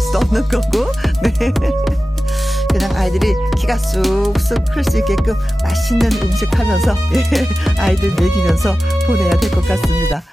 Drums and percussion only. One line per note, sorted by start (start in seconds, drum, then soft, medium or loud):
0.21 kick medium
0.53 closed hi-hat medium
0.63 closed hi-hat medium
0.73 snare loud
0.94 closed hi-hat medium
1.04 kick loud
1.15 closed hi-hat medium
1.25 kick loud
1.35 closed hi-hat medium
1.56 kick loud
1.56 closed hi-hat medium
1.87 kick medium
2.18 closed hi-hat medium
2.28 closed hi-hat medium
2.39 closed hi-hat medium
2.70 kick loud
2.70 closed hi-hat medium
2.80 snare loud
2.80 closed hi-hat medium
2.90 kick loud
3.01 open hi-hat medium
3.21 kick loud
3.21 closed hi-hat medium
3.52 kick medium
3.84 closed hi-hat medium
3.94 closed hi-hat medium
4.04 snare loud
4.25 closed hi-hat medium
4.35 kick loud
4.46 closed hi-hat medium
4.56 kick loud
4.66 closed hi-hat medium
4.87 kick loud
4.87 closed hi-hat medium
5.18 kick medium
5.49 closed hi-hat medium
5.59 closed hi-hat medium
5.70 closed hi-hat medium
6.01 kick loud
6.01 closed hi-hat medium
6.11 snare loud
6.11 closed hi-hat medium
6.21 kick loud
6.32 closed hi-hat medium
6.53 kick loud
6.53 closed hi-hat medium
6.84 kick medium
7.15 closed hi-hat medium
7.25 closed hi-hat medium
7.35 snare loud
7.56 closed hi-hat medium
7.66 kick loud
7.77 closed hi-hat medium
7.87 kick loud
7.97 closed hi-hat medium
8.18 kick loud
8.18 closed hi-hat medium
8.49 kick medium
8.80 closed hi-hat medium
8.90 closed hi-hat medium
9.01 closed hi-hat medium
9.32 kick loud
9.32 closed hi-hat medium
9.42 snare loud
9.42 closed hi-hat medium
9.53 kick loud
9.63 open hi-hat medium
9.84 kick loud
9.84 closed hi-hat medium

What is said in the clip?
수도 없는 거고, 네. 그냥 아이들이 키가 쑥쑥 클수 있게끔 맛있는 음식 하면서, 예, 아이들 먹이면서 보내야 될것 같습니다.